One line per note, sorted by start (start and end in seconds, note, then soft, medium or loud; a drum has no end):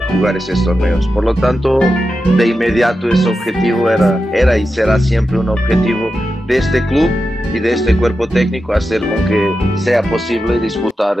0.08 0.51 G1 medium
0.08 0.30 D3 medium
0.08 0.31 F#3 medium
0.08 0.74 G3 medium
0.08 0.31 B3 medium
0.08 0.74 B3 medium
0.08 0.31 D4 medium
0.08 0.74 D4 medium
0.08 0.75 F#4 medium
0.08 0.31 G4 medium
0.08 0.75 G4 medium
0.08 1.34 B4 medium
0.50 0.94 B1 medium
0.50 0.63 D3 medium
0.50 0.63 F#3 medium
0.50 0.63 B3 medium
0.50 0.63 D4 medium
0.50 0.64 G4 medium
0.80 0.93 A3 medium
0.80 0.94 C#4 medium
0.80 0.94 E4 medium
0.80 0.94 G4 medium
0.80 0.94 B4 medium
0.93 1.37 A1 medium
0.93 1.16 E3 soft
0.93 1.16 G3 medium
0.93 1.16 C#4 medium
0.93 1.17 E4 medium
0.93 1.17 A4 medium
1.36 1.81 C#2 medium
1.36 1.49 E3 medium
1.36 1.49 G3 medium
1.36 1.49 C#4 medium
1.36 1.49 E4 medium
1.36 1.50 A4 medium
1.81 2.24 D2 medium
1.81 2.03 D3 medium
1.81 2.03 F#3 medium
1.81 3.02 A3 medium
1.81 2.03 A3 medium
1.81 3.02 B3 medium
1.81 3.02 D4 medium
1.81 2.04 D4 medium
1.81 1.95 F4 medium
1.81 3.02 F#4 medium
1.81 2.04 F#4 medium
1.81 3.02 A4 medium
1.81 2.04 B4 medium
1.96 2.10 A#4 medium
2.09 2.22 C5 medium
2.22 2.67 E2 medium
2.22 2.36 D3 medium
2.22 2.36 F#3 medium
2.22 2.36 A3 medium
2.22 2.37 D4 medium
2.22 2.37 F#4 medium
2.22 2.37 B4 medium
2.22 2.86 D5 medium
2.68 3.10 F#2 medium
2.68 2.90 D3 medium
2.68 2.90 F#3 soft
2.68 2.90 A3 medium
2.68 2.90 D4 medium
2.68 2.90 F#4 medium
2.68 2.91 B4 medium
2.86 3.07 C5 medium
3.11 3.53 A2 medium
3.11 3.23 D3 medium
3.11 3.23 F#3 medium
3.11 3.23 A3 medium
3.11 3.23 D4 medium
3.11 3.23 F#4 medium
3.11 3.23 B4 medium
3.11 3.25 C5 medium
3.25 3.39 A#4 medium
3.40 3.54 A#4 medium
3.54 3.97 G2 medium
3.54 3.76 D3 medium
3.54 3.76 F#3 medium
3.54 3.77 B3 medium
3.54 3.77 D4 medium
3.54 3.67 G4 medium
3.54 3.77 G4 medium
3.68 4.38 G4 medium
3.97 4.40 E2 medium
3.97 4.09 D3 medium
3.97 4.09 F#3 medium
3.97 4.41 G3 medium
3.97 4.41 B3 medium
3.97 4.09 B3 medium
3.97 4.09 D4 medium
3.97 4.41 D4 soft
3.97 4.09 G4 medium
3.97 4.41 G4 medium
3.97 4.41 F#5 medium
4.40 4.83 D2 medium
4.40 4.62 D3 medium
4.40 4.63 A3 medium
4.40 4.63 D4 medium
4.40 4.63 F#4 medium
4.40 4.63 A4 medium
4.84 5.27 C2 loud
4.84 4.96 D3 medium
4.84 4.96 A3 medium
4.84 4.96 D4 medium
4.84 4.96 F#4 medium
4.84 4.96 A4 medium
5.28 5.70 B1 medium
5.28 5.50 B2 medium
5.28 5.50 F#3 medium
5.28 5.50 A3 medium
5.28 5.50 D#4 medium
5.28 5.50 F#4 medium
5.57 5.85 D5 loud
5.70 6.13 A1 medium
5.70 5.82 B2 medium
5.70 5.82 F#3 medium
5.70 5.82 A3 medium
5.70 5.96 A3 medium
5.70 5.96 B3 medium
5.70 5.83 D#4 medium
5.70 5.96 D#4 medium
5.70 5.83 F#4 medium
5.70 5.97 F#4 medium
5.70 5.97 A4 medium
5.86 6.14 B4 medium
6.13 6.57 G#1 medium
6.13 6.36 E3 medium
6.13 6.36 B3 medium
6.13 6.36 D4 medium
6.13 6.36 G#4 medium
6.13 6.28 A4 medium
6.56 7.00 F#1 medium
6.56 6.69 E3 medium
6.56 6.69 B3 medium
6.56 6.69 D4 medium
6.56 6.86 E4 medium
6.56 6.69 G#4 medium
6.87 8.13 A4 medium
7.00 7.43 E1 medium
7.00 7.23 E3 medium
7.00 7.67 G3 medium
7.00 7.23 A3 medium
7.00 7.66 A3 soft
7.00 7.23 C#4 medium
7.00 7.67 C#4 medium
7.00 7.67 E4 medium
7.00 7.23 G4 medium
7.00 7.67 G4 medium
7.44 7.86 E2 medium
7.44 7.55 E3 medium
7.44 7.56 A3 medium
7.44 7.56 C#4 medium
7.44 7.56 G4 medium
7.71 7.85 F#3 medium
7.71 7.86 A3 medium
7.71 7.86 D4 medium
7.71 7.86 E4 medium
7.71 7.86 F#4 medium
7.87 8.30 D2 medium
7.87 8.09 D3 medium
7.87 8.09 F#3 medium
7.87 8.10 A3 medium
7.87 8.10 E4 medium
7.87 8.10 F#4 medium
8.30 8.73 D#2 medium
8.30 8.42 D3 medium
8.30 8.42 F#3 medium
8.30 8.42 A3 medium
8.30 8.42 E4 medium
8.30 8.43 F#4 medium
8.74 9.00 E2 medium
8.74 8.96 E3 medium
8.74 8.96 B3 medium
8.74 8.97 D4 medium
8.74 8.97 G4 medium
9.01 9.57 E3 medium
9.01 9.57 B3 medium
9.01 9.58 D4 medium
9.01 9.58 E4 medium
9.01 9.58 G4 medium
9.01 9.31 D5 loud
9.01 muted upright bass stroke soft
9.16 9.59 F#2 loud
9.16 9.28 E3 medium
9.16 9.28 B3 medium
9.16 9.29 D4 medium
9.16 9.29 G4 loud
9.31 9.59 B4 medium
9.60 10.03 G2 medium
9.60 9.82 E3 medium
9.60 9.85 G3 medium
9.60 9.85 B3 medium
9.60 9.83 B3 medium
9.60 9.85 D4 medium
9.60 9.83 D4 medium
9.60 9.86 E4 medium
9.60 9.86 F#4 medium
9.60 9.83 G4 medium
9.60 9.74 A4 loud
10.03 10.46 E2 medium
10.03 10.15 E3 medium
10.03 10.15 B3 medium
10.03 10.15 D4 medium
10.03 10.31 E4 medium
10.03 10.15 G4 medium
10.32 10.91 A4 medium
10.46 10.73 D2 medium
10.46 10.69 D3 medium
10.46 10.69 G3 medium
10.46 10.69 C4 medium
10.46 10.69 D4 medium
10.46 10.69 G4 medium
10.74 10.88 G3 medium
10.74 10.88 A3 medium
10.74 10.88 C4 medium
10.74 10.89 D4 medium
10.74 10.89 G4 medium
10.74 muted upright bass stroke soft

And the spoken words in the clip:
jugar esos torneos. Por lo tanto, de inmediato ese objetivo era, era y será siempre un objetivo de este club y de este cuerpo técnico hacer con que sea posible disputar